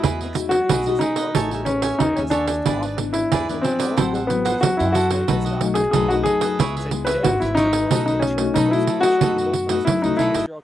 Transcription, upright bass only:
\new Staff \with { instrumentName = "Upright bass" } { \clef bass \time 4/4 \key e \major \tempo 4 = 92 e,4 b,,8 r8 a,,4 e,16 dis,8. | gis,,4 e,8 r8 a,,4 e,16 fis,8. | b,,4 b,,8 r8 cis,4 gis,,16 gis,,8. | b,,4 b,8 r8 fis,4 fis,16 cis,16 b,,16 a,,16 | }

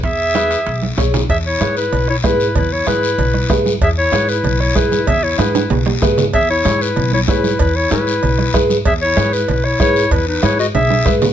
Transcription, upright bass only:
\new Staff \with { instrumentName = "Upright bass" } { \clef bass \time 4/4 \key e \major \tempo 4 = 190 e,2 b,,4 b,,4 | e,4 gis,4 b,,4 gis,4 | e,4 gis,4 b,,4 gis,4 | e,4 gis,4 b,,4 gis,4 |
e,4 gis,4 b,,4 gis,4 | e,4 gis,4 b,,4 gis,4 | e,4 gis,4 b,,4 gis,4 | e,4 gis,4 b,,4 gis,4 |
e,4 gis,4 b,,4 gis,4 | }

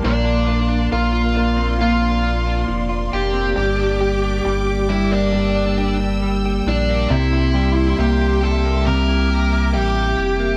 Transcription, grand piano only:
\new Staff \with { instrumentName = "Grand piano" } { \clef bass \time 4/4 \key bes \lydian \tempo 4 = 68 bes8 bes8 bes8 bes8 bes2 | g8 g8 g8 g8 g2 | c8 g8 bes8 g8 c2 | }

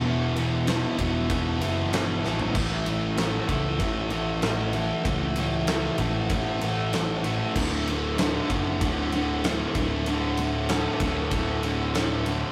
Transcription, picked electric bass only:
\new Staff \with { instrumentName = "Picked electric bass" } { \clef bass \time 4/4 \key a \mixolydian \tempo 4 = 96 e,,4. e,,8 e,,8 fis,,8 g,,8 a,,8 | a,,4. cis,8 a,,2 | cis,4. a,,8 a,,2 | d,,4. fis,,8 d,,4. d,,8~ |
d,,4. d,,8 d,,2 | }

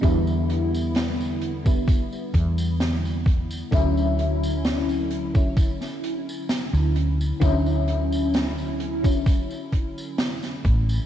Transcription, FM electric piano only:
\new Staff \with { instrumentName = "FM electric piano" } { \time 4/4 \key d \major \tempo 4 = 65 <d g b e'>4.~ <d g b e'>16 <d g b e'>2~ <d g b e'>16 | <d fis cis' e'>4.~ <d fis cis' e'>16 <d fis cis' e'>2~ <d fis cis' e'>16 | <d fis cis' e'>4.~ <d fis cis' e'>16 <d fis cis' e'>2~ <d fis cis' e'>16 | }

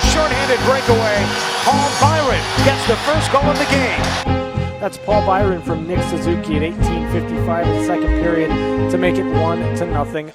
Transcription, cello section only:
\new Staff \with { instrumentName = "Cello section" } { \clef bass \time 12/8 \key aes \mixolydian \tempo 4. = 71 << { r1. | r1 r8 aes4. | bes4. ees'4. c'4. bes4. | } \\ { aes,8 aes,8 aes,8 aes,8 aes,8 r8 aes,8 aes,8 aes,8 aes,8 aes,8 aes,8 | f,8 f,8 f,8 f,8 f,8 r8 f,8 f,8 f,8 f,8 f,8 f,8 | r1. | } >> }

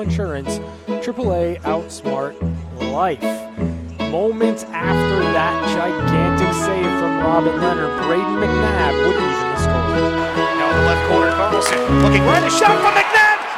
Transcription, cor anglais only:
\new Staff \with { instrumentName = "Cor anglais" } { \time 3/4 \key e \major \tempo 4 = 152 r2. | r2. | r2. | r2. |
b'4 cis''4 b'4 | a'4. gis'8 a'4 | b'4 gis'4 fis'4 | b'2 a'4 |
gis'4 b'4 cis''4 | b'4. e''8 dis''4 | cis''4. e''8 dis''4 | }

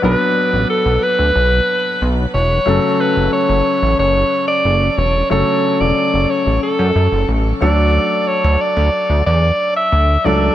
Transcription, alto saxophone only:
\new Staff \with { instrumentName = "Alto saxophone" } { \time 4/4 \key fis \phrygian \tempo 4 = 91 b'4 a'8 b'4. r8 cis''8~ | cis''8 b'8 cis''4 cis''8. d''8. cis''8 | cis''8. d''8. cis''8 a'4 r8 d''8~ | d''8 cis''8 d''4 d''8. e''8. d''8 | }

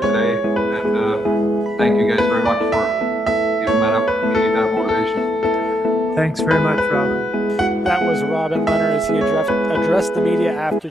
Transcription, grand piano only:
\new Staff \with { instrumentName = "Grand piano" } { \time 4/4 \key a \major \tempo 4 = 111 cis''4 b'4. r4. | b'8 d''8 e''4 e''8. cis''8. b'8 | a'4 a'4 a'4. r8 | b'8 b'4. fis''8 fis''4. |
e''4 cis''8 b'8 b'4. r8 | }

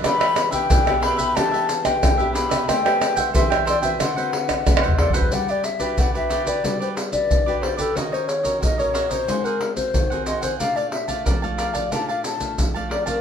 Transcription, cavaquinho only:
\new Staff \with { instrumentName = "Cavaquinho" } { \time 4/4 \key g \major \tempo 4 = 91 <d' g' b' e''>16 <g' b' e''>16 r16 <g' b' e''>16 <d' g' b' e''>16 <g' b' e''>16 <d' g' b' e''>16 <g' b' e''>16 <d' g' b' e''>16 <g' b' e''>16 r8. <g' b' e''>16 <d' g' b' e''>16 <g' b' e''>16 | <a' c'' e'' g''>16 <c'' e'' g''>16 r16 <c'' e'' g''>16 <a' c'' e'' g''>16 <c'' e'' g''>16 <a' c'' e'' g''>16 <c'' e'' g''>16 <d' a' c'' fis''>16 <a' c'' fis''>16 r8. <a' c'' fis''>16 <d' a' c'' fis''>16 <a' c'' fis''>16 | <fis' g' b' d''>16 <g' b' d''>16 r16 <g' b' d''>16 <fis' g' b' d''>16 <g' b' d''>16 <fis' g' b' d''>16 <g' b' d''>16 <fis' g' b' d''>16 <g' b' d''>16 r8. <g' b' d''>16 <fis' g' b' d''>16 <g' b' d''>16 | <ges' bes' des'' ees''>16 <bes' des'' ees''>16 r16 <bes' des'' ees''>16 <ges' bes' des'' ees''>16 <bes' des'' ees''>16 <ges' bes' des'' ees''>16 <bes' des'' ees''>16 <ges' aes' c'' ges''>16 <aes' c'' ges''>16 r8. <aes' c'' ges''>16 <ges' aes' c'' ges''>16 <aes' c'' ges''>16 |
<bes' d'' f'' a''>16 <d'' f'' a''>16 r16 <d'' f'' a''>16 <bes' d'' f'' a''>16 <d'' f'' a''>16 <bes' d'' f'' a''>16 <d'' f'' a''>16 <bes' d'' f'' a''>16 <d'' f'' a''>16 r8. <d'' f'' a''>16 <bes' d'' f'' a''>16 <d'' f'' a''>16 | }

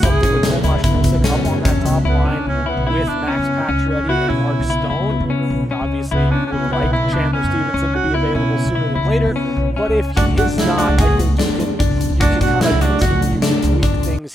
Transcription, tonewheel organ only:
<<
  \new Staff \with { instrumentName = "Tonewheel organ" } { \time 5/4 \key cis \phrygian \tempo 4 = 148 r2. r8 gis''8 e''4 | r1 r4 | r1 r4 | r1 r4 |
r2. r8 cis''8 e''8 gis''8 | r1 r4 | r1 r4 | }
  \new Staff \with { instrumentName = "Tonewheel organ" } { \time 5/4 \key cis \phrygian r8. <cis b e'>4 r16 <cis b e'>4 r16 <cis b fis'>4 r16 <cis b fis'>8 | <cis b e'>8. r16 <cis b e'>8 <cis b e'>8 r16 <cis b e'>4. r4 r16 | <cis b fis'>8. r16 <cis b e'>8 <cis b e'>8 r16 <cis b e'>4. r4 r16 | <cis b e'>8. r16 <cis b e'>8 <cis b e'>8 r16 <cis b e'>4. r4 r16 |
<cis b e'>8. r16 <cis b e'>8 <cis b e'>8 r16 <cis b e'>4. r4 r16 | <fis a d'>8. r16 <fis a d'>8 <fis a d'>8 r16 <fis a b>4. r4 r16 | <fis a d'>8. r16 <fis a cis'>8 <fis a d'>8 r16 <fis a d'>4. r4 r16 | }
>>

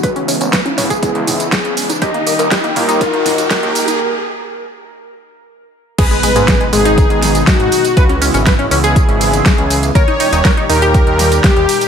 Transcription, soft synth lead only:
\new Staff \with { instrumentName = "Soft synth lead" } { \time 4/4 \key gis \minor \tempo 4 = 121 fis'8 r2. r8 | dis''4. ais'4. ais'4~ | ais'8 r2. r8 | b'4. gis'4. fis'4~ |
fis'8 r2. r8 | cis''4. ais'4. g'4 | }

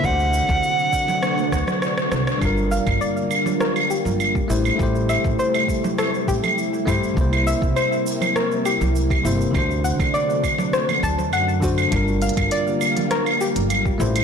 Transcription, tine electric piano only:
\new Staff \with { instrumentName = "Tine electric piano" } { \time 4/4 \key g \dorian \tempo 4 = 101 <d d' fis' c''>2.~ <d d' fis' c''>8 r8 | <g d' f' bes'>2.~ <g d' f' bes'>8 <a e' g' c''>8 | <a e' g' c''>2.~ <a e' g' c''>8 <a e' g' c''>8 | <c bes e' c''>2.~ <c bes e' c''>8 <c bes e' c''>8 |
<d d' fis' c''>2.~ <d d' fis' c''>8 <d d' fis' c''>8 | <g d' f' bes'>2.~ <g d' f' bes'>8 <a e' g' c''>8 | }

